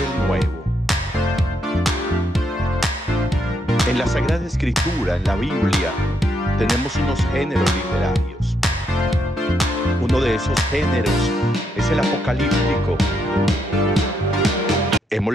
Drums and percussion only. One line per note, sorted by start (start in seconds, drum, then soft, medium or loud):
0.42 kick loud
0.90 kick loud
0.90 clap loud
1.38 kick loud
1.87 kick loud
1.87 clap loud
2.35 kick loud
2.83 kick loud
2.83 clap loud
3.32 kick loud
3.80 kick loud
3.80 clap loud
4.29 kick loud
4.77 kick loud
4.77 clap loud
5.25 kick loud
5.74 kick loud
5.74 clap loud
6.22 kick loud
6.70 kick loud
6.70 clap loud
7.19 kick loud
7.67 kick loud
7.67 clap loud
8.16 kick loud
8.64 kick loud
8.64 clap loud
9.13 kick loud
9.61 kick loud
9.61 clap loud
10.09 kick loud
10.58 kick loud
10.58 clap loud
11.06 snare soft
11.06 crash medium
11.55 snare medium
12.03 snare medium
12.51 snare medium
13.00 kick loud
13.00 snare medium
13.48 kick loud
13.48 snare medium
13.96 kick loud
13.96 snare medium
14.45 kick loud
14.45 snare medium
14.69 snare medium
14.93 kick loud
14.93 snare medium
14.93 closed hi-hat medium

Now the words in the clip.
el nuevo. En la Sagrada Escritura, en la Biblia, tenemos unos géneros literarios. Uno de esos géneros es el apocalíptico. Hemos